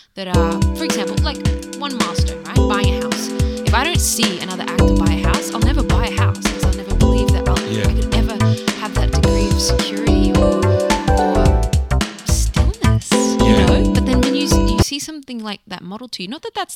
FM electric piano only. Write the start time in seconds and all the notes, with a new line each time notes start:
0.33 G3 D4 E4 B4
2.56 A3 C4 G4 B4
4.78 G3 D4 E4 B4
7.00 A3 C4 G4 B4
9.23 G3 D4 E4 B4
10.07 G3 D4 E4 F#4
10.34 G3 D4 E4 C5
10.42 D5
10.90 A5
11.08 B4 G5
11.18 A4 F#5
11.35 G4 E5
13.12 A3 C4 G4 B4
13.40 A3 C4 G4 B4
13.68 G3 D4 E4 B4
14.51 G3 D4 E4 B4
14.79 G3 D4 E4